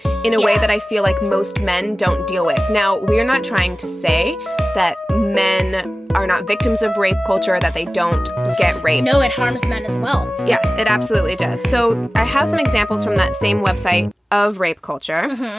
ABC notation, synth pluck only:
X:1
M:4/4
L:1/16
Q:1/4=119
K:F#dor
V:1 name="Synth pluck"
[F,CA]4 z6 [F,CA]2 z2 [F,CA] z | [F,CA]4 z6 [F,CE]2 z2 [F,CA] z | [A,EB]4 z6 [A,EB]2 z2 [A,EB] z | [A,EB]4 z6 [A,EB]2 z2 [A,Ec] z |
[F,DB]4 z6 [F,DB]2 z2 [F,DB] z | [F,DB]4 z6 [F,DB]2 z2 [F,DG] z | [G,DB]4 z6 [G,DB]2 z2 [G,DB] z |]